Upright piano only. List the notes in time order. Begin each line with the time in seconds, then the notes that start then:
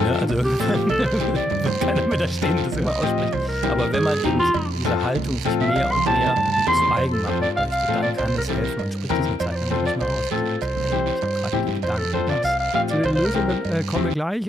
0.00 C4 F4 A4
0.59 C4 F4 C5
1.20 C4 E4 G4
1.80 C4 E4 G4
2.42 C4 F4 A4
3.03 C4 F4 G4
3.63 C4 E4 G4
4.24 C4 E4 G4
4.84 C4 F4 A4
5.45 C4 F4 A4
6.06 C4 E4 G4
6.67 C4 E4 G4
7.27 C4 F4 A4
7.88 C4 F4 A4
8.49 C4 E4 G4
9.09 C4 E4 A#4
9.70 C4 F4 A4
10.31 C4 F4 A4
10.92 C4 E4 G4
11.52 C4 E4 G4
12.13 C4 F4 A4
12.74 C4 F4 G4
13.34 C4 E4 G4
13.95 C4 E4 G4